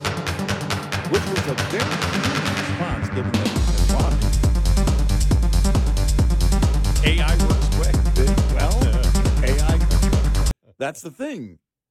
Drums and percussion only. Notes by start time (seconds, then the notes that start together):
0.06 clap, closed hi-hat
0.17 snare, closed hi-hat
0.28 clap, closed hi-hat, open hi-hat
0.39 snare, closed hi-hat
0.49 snare, clap, closed hi-hat
0.61 snare, closed hi-hat
0.71 clap, closed hi-hat, open hi-hat
0.83 closed hi-hat
0.93 clap, closed hi-hat
1.05 closed hi-hat
1.15 clap, closed hi-hat, open hi-hat
1.27 open hi-hat
1.37 snare, clap, closed hi-hat
1.48 closed hi-hat
1.59 snare, clap, closed hi-hat, open hi-hat
1.70 snare, closed hi-hat
1.81 snare, clap, closed hi-hat
1.92 snare, clap, closed hi-hat
2.03 snare, clap, closed hi-hat, open hi-hat
2.14 snare, clap, closed hi-hat
2.25 snare, clap, closed hi-hat
2.36 clap, closed hi-hat
2.46 clap, closed hi-hat, open hi-hat
2.58 clap, closed hi-hat
3.34 snare
3.45 snare
3.56 kick, closed hi-hat, crash, ride, shaker
3.67 snare, closed hi-hat, ride, shaker
3.78 closed hi-hat, open hi-hat, ride
3.89 snare, closed hi-hat, ride, shaker
4.00 kick, snare, closed hi-hat, ride, shaker
4.11 snare, closed hi-hat, ride, shaker
4.22 closed hi-hat, open hi-hat, ride
4.33 closed hi-hat, ride, shaker
4.44 kick, closed hi-hat, ride, shaker
4.55 closed hi-hat, ride, shaker
4.65 closed hi-hat, open hi-hat, ride
4.77 closed hi-hat, ride, shaker
4.87 kick, snare, closed hi-hat, ride, shaker
4.99 closed hi-hat, ride, shaker
5.09 closed hi-hat, open hi-hat, ride
5.21 closed hi-hat, ride, shaker
5.31 kick, closed hi-hat, ride, shaker
5.43 closed hi-hat, ride, shaker
5.53 closed hi-hat, open hi-hat, ride
5.64 closed hi-hat, ride, shaker
5.75 kick, snare, closed hi-hat, ride, shaker
5.86 closed hi-hat, ride, shaker
5.97 closed hi-hat, open hi-hat, ride
6.08 closed hi-hat, ride, shaker
6.19 kick, closed hi-hat, ride, shaker
6.30 closed hi-hat, ride, shaker
6.41 closed hi-hat, open hi-hat, ride
6.52 closed hi-hat, ride, shaker
6.63 kick, snare, closed hi-hat, ride, shaker
6.74 closed hi-hat, ride, shaker
6.84 closed hi-hat, open hi-hat, ride
6.96 snare, closed hi-hat, ride, shaker
7.06 kick, closed hi-hat, ride, shaker
7.18 snare, closed hi-hat, ride, shaker
7.28 closed hi-hat, open hi-hat, ride
7.40 snare, closed hi-hat, ride, shaker
7.50 kick, snare, closed hi-hat, ride, shaker
7.62 snare, closed hi-hat, ride, shaker
7.72 closed hi-hat, open hi-hat, ride
7.83 closed hi-hat, ride, shaker
7.94 kick, closed hi-hat, ride, shaker
8.05 closed hi-hat, ride, shaker
8.16 closed hi-hat, open hi-hat, ride
8.27 closed hi-hat, ride, shaker
8.38 kick, snare, closed hi-hat, ride, shaker
8.49 closed hi-hat, ride, shaker
8.60 closed hi-hat, open hi-hat, ride
8.71 closed hi-hat, ride, shaker
8.81 kick, closed hi-hat, ride, shaker
8.93 closed hi-hat, ride, shaker
9.03 closed hi-hat, open hi-hat, ride
9.15 closed hi-hat, ride, shaker
9.25 kick, snare, closed hi-hat, ride, shaker
9.37 closed hi-hat, ride, shaker
9.47 closed hi-hat, open hi-hat, ride
9.59 closed hi-hat, ride, shaker
9.69 kick, closed hi-hat, ride, shaker
9.81 closed hi-hat, ride, shaker
9.91 closed hi-hat, open hi-hat, ride
10.02 closed hi-hat, ride, shaker
10.13 kick, snare, closed hi-hat, ride, shaker
10.24 closed hi-hat, ride, shaker
10.35 closed hi-hat, open hi-hat, ride
10.46 snare, closed hi-hat, ride, shaker